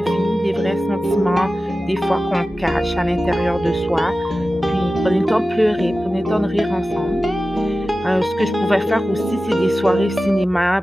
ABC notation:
X:1
M:4/4
L:1/16
Q:"Swing 16ths" 1/4=92
K:Eb
V:1 name="Clean electric guitar"
B8 A4 G2 G2 | F4 A4 B4 G4 | F6 z2 F4 G4 | A2 B2 A6 B4 d2 |]
V:2 name="FM electric piano"
[F,A,_DA]3 [F,A,DA]3 [F,A,DGA]3 z [F,A,DA]2 [F,A,DF]3 z | [D,,F,B,DB]3 [D,,F,B,DB]3 [D,,F,B,DB]3 z [D,,F,B,DB]2 [D,,F,B,DB]2 [F,B,EG]2- | [F,B,EG]2 z [F,B,EB]3 [F,B,EG]3 z [F,B,EG]2 [F,B,EG]2 [A,B,EB]2- | [A,B,EB]2 z [A,B,EB]3 [A,B,EB]2 [G,C=EB]2 [G,CEB]2 [G,CEB]3 z |]